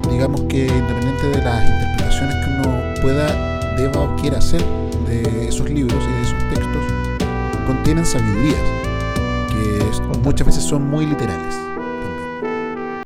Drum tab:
HH |x-x-x-xxx-xxx-x-|x-x-x-xxx-xxx-x-|x-x-x-xxx-xxx-x-|x-x-x-xxx-xxx-x-|
SD |----o-------o---|----o-------o---|----o-------o---|----o-------o---|
T2 |----------------|----------------|----------------|--------------o-|
FT |------o---o---o-|------o---o---o-|------o---o---o-|------o---o----o|
BD |o---o---o---o---|o---o---o---o---|o---o---o---o---|o---o---o---o---|

HH |----------------|
SD |----------------|
T2 |----------------|
FT |----------------|
BD |----------------|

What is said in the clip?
Digamos que independiente de las interpretaciones que uno pueda, deba o quiera hacer de esos libros y de esos textos, contienen sabidurías. Que es- muchas veces son muy literales también.